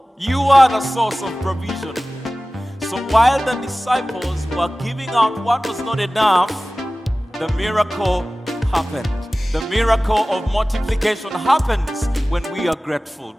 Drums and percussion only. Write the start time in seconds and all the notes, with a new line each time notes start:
1.12 cross-stick, snare
1.83 cross-stick
1.97 cross-stick, snare
3.10 snare
4.09 cross-stick
4.23 cross-stick, snare
5.65 cross-stick, snare
6.35 cross-stick
6.50 cross-stick, snare
7.06 kick
7.49 kick
8.05 kick
8.48 snare
8.62 kick, cross-stick
8.76 cross-stick, snare
9.05 kick
9.33 crash
10.18 cross-stick, snare
10.89 cross-stick
11.02 cross-stick, snare
11.59 closed hi-hat
11.88 closed hi-hat
12.16 snare, closed hi-hat
12.44 closed hi-hat